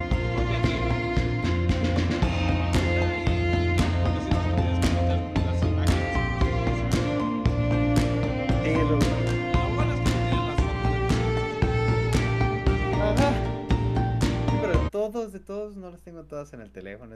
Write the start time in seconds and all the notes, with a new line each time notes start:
Already playing: C4 D4 F4 A#4 C5 D5
0.11 A#1 A#2 A#3 C4 D4 F4 A#4, kick, floor tom
0.38 C4 D4 F4 D5, floor tom
0.63 A#2 A#3 C4 D4 F4 C5, kick, snare, floor tom
0.89 C4 D4 F4 A#4, floor tom
1.16 A#1 A#3 C4 D4 F4, kick, snare
1.42 F2 C4 D4 F4 C5, snare
1.69 A#2 A#3 C4 D4 F4, kick, snare
1.83 snare
1.96 C4 D4 F4 D5, snare
2.10 snare
2.22 F2 F3 A3 C4 D#4 F4 A5, kick, floor tom, crash
2.48 A3 C4 D#4 F4 D#5, floor tom
2.74 F2 F3 A3 C4 D#4 F4 A4, kick, snare, clap
3.01 A3 C4 D#4 F4 A5
3.26 F2 A3 C4 D#4 F4 D#5, kick, floor tom
3.53 A3 C4 D#4 F4 A4, floor tom
3.79 F2 F3 A3 C4 D#4, kick, snare, clap
3.83 F4
4.05 C4 D#4 F4 D#5, floor tom
4.10 A3
4.31 F2 F3 A3 C4 D#4 F4 A4, kick, floor tom
4.58 C4 D#4 F4 A5, floor tom
4.62 A3
4.83 F2 F3 A3 C4 D#4 F4 D#5, kick, snare, clap
5.10 A3 C4 D#4 F4 A4
5.36 F2 A3 C4 D#4 F4 A5, kick, floor tom
5.62 A3 C4 D#4 F4 D#5, floor tom
5.88 F2 F3 A3 C4 D#4 F4 G4 A4, kick, snare, clap
6.15 A#1 C4 D4 F4 C6, floor tom
6.41 A#2 A#3 C4 D4 F4 C6, kick, floor tom
6.67 C4 F4 D5, floor tom
6.72 D4
6.87 C4
6.93 A#2 A#3 C4 D4 C5, kick, snare, clap
6.97 F4
7.20 A#3 C4 D4 F4 C6
7.46 A#1 A#3 C4 D4 F4 D5, kick, floor tom
7.71 C4 F4 C5, floor tom
7.76 D4
7.97 A#2 A#3 C4 D4 F4, kick, snare, clap
8.23 C4 D4 F4 D5, floor tom
8.27 C4
8.49 A#1 A#2 A#3 C4 D4 F4 C5, kick, floor tom
8.53 D4
8.75 C4 F4 C6, floor tom
8.79 D4
9.01 A#2 A#3 C4 D4 F4 D5, kick, snare, clap
9.05 F4
9.10 D#4
9.19 F4
9.28 C4 F4 C5, clap
9.32 D4
9.54 A#1 A#3 C4 D4 F4 C6, kick, floor tom
9.80 C4 D4 F4 D5, floor tom
10.06 A#2 A#3 C4 D4 F4 C5, kick, snare, clap
10.32 C4 D4 F4 C6, floor tom
10.57 A#1 A#2 G3 A3 D4 G4 A5, kick, floor tom
10.83 A3 D4 G4 G5, floor tom
11.10 A#2 G3 A3 A#3 D4 G4 A4, kick, snare, clap
11.36 A3 D4 G4 A5
11.62 A#1 G3 A3 D4 G4 A4 G5, kick, floor tom
11.88 A3 D4 G4 A#4, floor tom
12.14 A#2 G3 A3 D4 G4, kick, snare, clap
12.40 A3 D4 G4 G5, floor tom
12.66 A#1 A#2 G3 A3 D4 G4 A#4, kick, floor tom
12.93 A3 D4 G4 A#5, floor tom
13.18 A#2 G3 A3 D4 G4 G5, kick, snare, clap
13.44 A3 D4 G4 A#4
13.69 A#1 G3 A3 D4 G4 A#5, kick, floor tom
13.95 A3 D4 G4 G5, floor tom
14.21 A#2 G3 A3 D4 G4 A#4, kick, snare, clap
14.48 A3 D4 G4 A#5, floor tom
14.74 D#2 D#3 A#3 C4 D#4 G4 C6, kick, floor tom